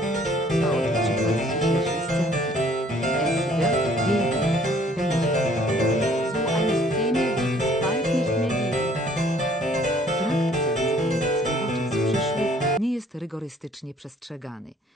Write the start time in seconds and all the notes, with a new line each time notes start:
Already playing: A4
0.02 G3
0.15 A#4
0.25 F3 A4
0.50 E3 G4
0.61 D3
0.72 C3
0.84 A#2
0.94 A2 F4
1.05 G2
1.17 A2 C5
1.28 A#2
1.38 C3
1.49 D3
1.61 E3 A4
1.74 F3
1.86 F3 A#4
2.09 E3 C5
2.32 D3 D5
2.55 C3 E5
2.90 A#2
3.02 C3 F5
3.14 D3
3.25 E3 G5
3.37 F3
3.49 E3
3.61 D3 F5
3.72 C3 E5
3.85 A#2
3.97 A2 F5
4.08 A#2
4.19 C3
4.31 D3 E5
4.42 E3 D5
4.53 F3
4.64 G3 C5
4.99 F3
5.10 E3 A#4
5.22 D3
5.34 C3 C5
5.45 A#2
5.56 A2
5.67 G2 D5
5.78 A2 C5
5.90 A#2
6.00 C3 A#4
6.34 D3
6.47 E3 A4
6.57 F3
6.68 E3 G4
6.91 D3
7.14 C3 F4
7.37 B2 G4
7.60 C3 A4
7.81 D3 B4
8.04 E3 C5
8.26 A2
8.49 B2 D5
8.72 C3 E5
8.95 D3
9.07 D5
9.16 E3 C5
9.39 F3 D5
9.61 C3
9.74 C5
9.84 D3 B4
10.07 F3 A4
10.30 E3
10.53 D3 G4
10.76 C3 A4
10.98 E3
11.11 C5
11.21 D3 B4
11.45 C3 A4
11.68 B2
11.91 A2 G4
12.14 D3 A4
12.37 C3
12.61 D3 F4